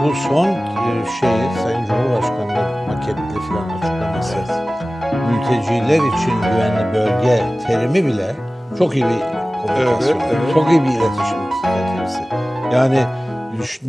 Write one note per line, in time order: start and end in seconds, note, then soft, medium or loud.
0.00 0.19 C#3 medium
0.00 0.26 F4 soft
0.00 0.10 A5 loud
0.09 0.22 B5 medium
0.24 0.42 F3 soft
0.24 0.42 B3 soft
0.24 0.42 C#4 soft
0.24 0.42 F5 medium
0.24 0.42 G#5 medium
0.24 0.43 B5 medium
0.44 0.74 C#5 medium
0.44 0.74 F5 medium
0.44 0.75 G#5 medium
0.56 0.84 G#2 medium
0.76 1.07 F5 medium
0.76 1.07 G#5 medium
0.76 1.09 C#6 medium
0.87 1.06 F3 soft
0.87 1.06 B3 soft
0.87 1.06 C#4 soft
1.07 1.21 B5 medium
1.22 1.50 F#2 medium
1.22 1.42 A#3 medium
1.22 1.53 C#5 medium
1.22 1.53 E5 medium
1.22 1.55 G#5 loud
1.55 1.73 E3 soft
1.55 1.73 A#3 soft
1.55 1.73 C#4 soft
1.55 1.74 A#4 medium
1.55 1.74 C#5 medium
1.55 1.74 F#5 medium
1.74 1.87 G#5 medium
1.89 2.16 B2 medium
1.89 2.08 D#4 soft
1.89 2.13 C5 medium
1.89 2.13 D#5 medium
1.89 2.14 G#5 medium
2.15 2.21 A5 medium
2.21 2.39 D#3 soft
2.21 2.38 A3 soft
2.21 2.39 C4 soft
2.21 2.46 D#5 medium
2.21 2.45 F#5 medium
2.21 2.47 B5 medium
2.49 2.54 F#5 medium
2.55 2.81 B2 medium
2.55 3.16 B4 medium
2.55 3.15 E5 medium
2.55 3.19 G#5 medium
2.87 3.11 C#2 medium
2.87 3.11 C#3 medium
3.17 3.41 D#2 medium
3.17 3.42 D#3 medium
3.17 3.37 A5 medium
3.36 3.49 C#6 medium
3.51 3.75 F#2 medium
3.51 3.75 F#3 medium
3.51 3.70 B5 medium
3.69 3.82 A5 medium
3.81 4.08 E2 medium
3.81 4.08 E3 medium
3.81 4.01 B4 medium
3.81 3.99 E5 medium
3.81 4.02 G#5 medium
4.01 4.14 E5 medium
4.13 4.40 B1 medium
4.13 4.40 B2 medium
4.13 4.33 F#5 medium
4.34 4.47 G#5 medium
4.48 4.66 G#3 soft
4.48 4.66 B3 soft
4.48 4.66 E4 soft
4.48 4.67 B4 medium
4.48 4.66 E5 medium
4.48 4.67 G#5 medium
4.67 4.98 E5 medium
4.67 4.98 G#5 medium
4.67 5.00 B5 medium
4.80 5.06 E2 medium
4.80 5.06 E3 medium
5.01 5.31 C#5 medium
5.01 5.31 F5 medium
5.01 5.33 G#5 medium
5.12 5.40 C#3 medium
5.12 5.32 F4 medium
5.33 5.45 B5 medium
5.46 5.63 B3 soft
5.46 5.64 C#4 soft
5.46 5.64 F4 soft
5.46 5.64 F5 medium
5.46 5.65 G#5 medium
5.46 5.65 B5 medium
5.67 5.96 C#5 medium
5.67 5.97 F5 medium
5.67 5.98 G#5 medium
5.79 6.06 G#2 medium
5.99 6.11 C#6 medium
6.12 6.37 F1 medium
6.12 6.37 F2 medium
6.12 6.31 A5 medium
6.30 6.43 B5 loud
6.42 6.70 F#2 medium
6.42 6.62 A#3 medium
6.42 6.62 A#4 medium
6.42 6.62 C#5 medium
6.42 6.62 F#5 loud
6.61 6.75 D#5 medium
6.75 6.93 A#3 soft
6.75 6.93 C#4 soft
6.75 6.94 E4 soft
6.75 6.94 A#4 medium
6.75 6.94 C#5 medium
6.75 6.95 E5 medium
6.94 7.04 F#5 medium
7.06 7.34 B2 medium
7.06 7.25 D#4 soft
7.06 7.26 B4 medium
7.06 7.25 D#5 medium
7.06 7.26 F#5 medium
7.25 7.39 A5 medium
7.40 7.58 A3 soft
7.40 7.58 B3 soft
7.40 7.58 D#4 soft
7.40 7.66 G#5 medium
7.65 7.72 F#5 medium
7.73 8.01 E3 medium
7.73 8.86 G#4 medium
7.73 8.87 B4 medium
7.73 8.90 E5 medium
8.03 8.22 G#3 soft
8.03 8.22 B3 soft
8.03 8.22 E4 soft
8.37 8.65 B2 soft
8.70 8.89 G#3 soft
8.70 8.88 B3 soft
8.70 8.89 E4 soft
9.01 9.28 E3 medium
9.01 9.29 G#4 medium
9.01 9.21 B4 medium
9.01 9.19 E5 medium
9.01 9.21 G#5 medium
9.21 9.35 E5 medium
9.33 9.60 F#3 medium
9.33 9.61 A4 soft
9.33 9.54 F#5 medium
9.54 9.66 G#5 medium
9.67 9.94 E3 medium
9.67 9.95 G#4 medium
9.67 9.86 B4 medium
9.67 9.86 E5 medium
9.67 9.86 G#5 medium
9.86 10.18 E5 medium
9.86 10.18 G#5 medium
9.86 10.19 B5 medium
9.99 10.26 D#3 medium
9.99 10.27 F#4 medium
10.20 10.51 C#5 medium
10.20 10.50 F5 medium
10.20 10.52 G#5 medium
10.33 10.60 C#3 medium
10.33 10.52 F4 soft
10.53 10.65 B5 medium
10.66 10.84 B3 soft
10.66 10.84 C#4 soft
10.66 10.85 F4 medium
10.66 10.84 F5 medium
10.66 10.84 G#5 medium
10.66 10.85 B5 medium
10.87 10.99 G#5 medium
11.00 11.27 G#2 medium
11.00 11.18 B5 loud
11.18 11.49 F5 medium
11.18 11.49 G#5 medium
11.18 11.50 C#6 medium
11.31 11.49 B3 soft
11.31 11.49 C#4 soft
11.31 11.48 F4 medium
11.51 11.64 B5 loud
11.63 11.91 F#2 medium
11.63 11.83 A#3 medium
11.63 11.94 C#5 medium
11.63 11.95 E5 medium
11.63 11.96 G#5 loud
11.97 12.14 A#3 soft
11.97 12.15 C#4 soft
11.97 12.15 E4 soft
11.97 12.15 A#4 medium
11.97 12.15 C#5 medium
11.97 12.16 F#5 medium
12.15 12.28 G#5 medium
12.30 12.57 B2 medium
12.30 12.49 D#4 soft
12.30 12.54 C5 medium
12.30 12.54 D#5 medium
12.30 12.55 G#5 medium
12.56 12.61 A5 medium
12.62 12.80 A3 soft
12.62 12.80 C4 soft
12.62 12.81 D#4 soft
12.62 12.87 D#5 medium
12.62 12.87 F#5 medium
12.62 12.88 B5 medium
12.90 12.95 F#5 medium
12.95 13.22 B2 medium
12.95 13.69 B4 medium
12.95 13.69 E5 medium
12.95 13.69 G#5 medium
13.27 13.45 G#3 soft
13.27 13.45 B3 soft
13.27 13.45 E4 soft
13.59 13.69 B2 medium
13.59 13.69 D#4 soft